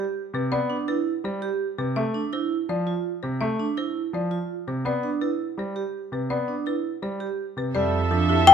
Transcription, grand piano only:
0.34 C3
0.52 B3
1.24 G3
1.78 C3
1.97 A3
2.69 F3
3.23 C3
3.41 A3
4.13 F3
4.67 C3
4.85 B3
5.58 G3
6.12 C3
6.30 B3
7.02 G3
7.57 C3
7.75 G3
8.11 F3
8.47 F3

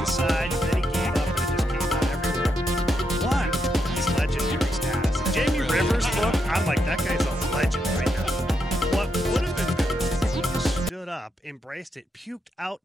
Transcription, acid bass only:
0.08 F#3
0.19 C4
0.29 F3
0.40 F3
0.51 F4
0.62 F3
0.73 A3
0.94 F#3
1.05 F4
1.16 F3
1.27 F#3
1.59 A3
1.80 F#3
2.02 C4
2.24 F3
2.34 F4
2.45 F3
2.56 F4
2.67 F3
2.78 F3
2.88 C4
2.99 F#4
3.10 F3
3.21 F3
3.32 F3
3.42 F4
3.53 F#3
3.64 C4
3.75 F3
3.86 F3
3.96 F4
4.07 F3
4.18 A3
4.39 F#3
4.50 F4
4.61 F3
4.72 F#3
5.04 A3
5.26 F#3
5.47 C4
5.69 F3
5.80 F4
5.91 F3
6.01 F4
6.12 F#3
6.23 F3
6.34 F3
6.45 F#3
6.55 A3
6.66 F3
6.77 F3
6.88 F4
6.99 F#3
7.09 C4
7.20 F3
7.31 F3
7.42 F4
7.52 F3
7.63 A3
7.85 F#3
7.96 F4
8.06 F3
8.17 F#3
8.50 A3
8.71 F#3
8.93 C4
9.14 F3
9.25 F4
9.36 F3
9.47 F4
9.57 F3
9.68 F3
9.79 C4
9.90 F#4
10.01 F3
10.11 F3
10.22 F3
10.33 F4
10.44 F#3
10.55 C4
10.65 F3
10.76 F3

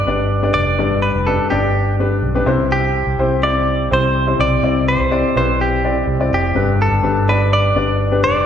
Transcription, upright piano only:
Already playing: G2 B3 D4 G4 B4
0.07 B3 D4 G4 D5
0.42 B3 D4 G4 D5
0.78 G2 B3 D4 G4 D5
1.27 B3 D4 G4 B4
1.50 B3 D4 G4 D5
2.00 B3 D4 G4 B4
2.34 B3 D4 G4 B4
2.46 C3 C4 E4 G4 C5
3.19 C4 E4 G4 C5
3.43 C4 E4 G4 C5
3.91 C4 E4 G4 C5
4.27 C4 E4 G4 C5
4.39 C3
4.63 C4 E4 G4 D5
5.11 C4 E4 G4 D5
5.36 C4 E4 G4 B4
5.83 C4 E4 G4 D5
6.20 C4 E4 G4 D5
6.55 G2 B3 D4 G4 B4
7.03 B3 D4 G4 B4
7.28 B3 D4 G4 D5
7.76 B3 D4 G4 D5
8.11 B3 D4 G4 B4

